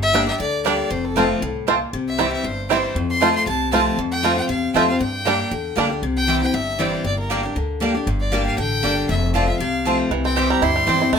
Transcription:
Already playing: G1 G2
0.03 E5
0.13 G3 A#3 D4 G4 D5 G5
0.27 D4 G4 E5
0.40 D2 D3 D5
0.64 G3 A#3 D4 G4 D5 G5
0.90 F1 F2 C5
1.05 A4
1.16 F3 A3 C4 F4 C5 A5
1.42 C2 A2
1.67 A#2 A3 C4 F4 C5 A5
1.93 C2 C3
2.08 E5
2.18 E3 G3 C4 E4 C5 G5
2.33 E5
2.44 G1 G2 C5
2.69 E3 G3 C4 E4 C5 G5
2.95 F2
3.10 C6
3.20 F3 A3 C4 F4 C5 A5
3.36 C6
3.46 C2 C3 A5
3.71 F3 A3 C4 F4 C5 A5
3.98 F2
4.12 G5
4.23 F3 A3 C4 F4 C5 A5
4.37 C4 F4 G5
4.49 E2 C3 F5
4.74 F2 F3 A3 C4 F4 C5 E5 A5
4.88 C4 F4 F5
5.00 G2 G5
5.25 G3 A#3 D4 G4 D5 G5
5.51 E2 D3
5.76 D2 G3 A#3 D4 G4 D5 G5
5.90 D4 G4
6.02 C2 C3
6.17 G5
6.27 E3 G3 C4 E4 C5 G5
6.42 C4 E4 G5
6.54 G1 G2 E5
6.79 E3 G3 C4 E4 C5 D5 G5
7.04 G1 G2 D5
7.19 A#4
7.30 G3 A#3 D4 G4 D5 G5
7.43 D4 G4
7.56 D2 D3
7.80 G3 A#3 D4 G4 D5 G5
7.95 D4 G4
8.07 G1 G2
8.20 D5
8.32 G3 A#3 D4 G4 D5 G5
8.47 F5
8.58 A1 D3 G5
8.83 G1 G3 A#3 D4 G4 D5 G5
9.09 F1 F2 E5
9.34 F3 A3 C4 F4 C5 D5 A5
9.48 C4 F4 E5
9.60 C2 C3 F5
9.85 F3 A3 C4 F4 C5 A5
10.11 C2 C3 E3
10.25 C4 G5
10.36 E3 G3 C4 E4 G4 C5 G5
10.50 G3 C4 E4 A#5
10.62 D2 G2 E4 C6
10.76 G3
10.87 E2 E3 G3 C4 E4 C5 G5
11.00 C4 E4
11.13 F2 A3 A5

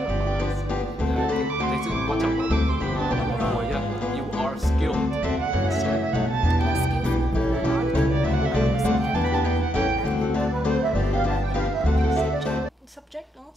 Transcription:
Already playing: D5
0.08 G1 D3 F3 B3 D4 G4
0.26 B3 D4 G4
0.39 D3 F3 B3 D4 G4
0.69 D3 F3 B3 D4 G4
0.99 D2 D3 A3 C4 F#4 A4
1.16 C4 F#4 A4 A5
1.28 D3 A3 C4 F#4 A4 B5
1.50 D6
1.59 D3 A3 C4 F#4 A4 C6
1.79 C#6
1.89 A1 E3 G3 C4 E4 A4 D6
2.08 C4 E4 A4 G5
2.20 E3 G3 C4 E4 A4 B5
2.39 E6
2.50 D2 D3 A3 C4 F#4 A4 D6
2.69 C6
2.80 G1 D3 F3 B3 D4 G4 B5
2.97 B3 D4 G4 A5
3.10 B1 D3 F3 B3 D4 G4 G5
3.30 F5
3.40 A1 D3 F3 B3 D4 G4
3.71 G#1 D3 G#3 B3 F4 G#4
3.90 B3 F4 G#4
4.01 D3 G#3 B3 F4 G#4
4.32 D3 G#3 B3 F4 G#4
4.62 D2 D3 A3 C4 F#4 A4
4.80 C4 F#4 A4
4.92 D2 D3 A3 C4 F#4 A4
5.11 D5
5.23 E2 D3 A3 C4 F#4 A4 E5
5.40 F#5
5.52 F#2 C#3 E3 A3 C#4 F#4
5.71 C#4 F#4 E5
5.75 A3
5.84 C#3 E3 A3 C#4 F#4
6.01 E5
6.13 B1 B2 F#3 A3 D#4 F#4 F#5
6.31 A5
6.43 E2 E3 B3 D4 G4
6.62 B3 D4 G4 G5
6.73 C2 E3 B3 D4 G4
7.03 B1 E3 B3 D4 G4
7.32 A1 E3 G3 C#4 E4 A4
7.52 C#4 E4 A4
7.63 B1 E3 G3 C#4 E4 G4 A4
7.82 B4
7.93 C#2 E3 G3 C#4 E4 A4 C#5
8.12 D5
8.23 D2 D3 A3 C4 F#4 A4 E5
8.33 F#5
8.42 C4 F#4 A4 E5
8.54 C2 D3 A3 C4 F#4 A4 D5
8.73 F5
8.83 D2 D3 A3 C4 F#4 A4 F#5
9.02 G5
9.13 E2 E3 B3 D4 G4 A5
9.24 B5
9.32 B3 D4 G4 A5
9.44 E3 B3 D4 G4 G5
9.63 F#5
9.74 A1 E3 G3 C#4 E4 A4 G5
10.04 D2 D3 A3 C4 F#4 A4
10.21 C4 F#4 A4
10.34 D3 A3 C4 F#4 A4 D5
10.52 B4
10.64 D3 A3 C4 F#4 A4 C5
10.83 E5
10.93 G1 D3 F3 B3 D4 G4 D5
11.13 B3 D4 G4 F5
11.24 D3 F3 B3 D4 G4 A5
11.43 G5
11.54 D3 F3 B3 D4 G4 F5
11.73 E5
11.84 D2 D3 A3 C4 F#4 A4 F#5
11.95 G5
12.04 C4 F#4 A4 F#5
12.16 D3 A3 C4 F#4 A4 E5
12.34 D5
12.45 D3 A3 C4 F#4 A4 C5
12.64 D5

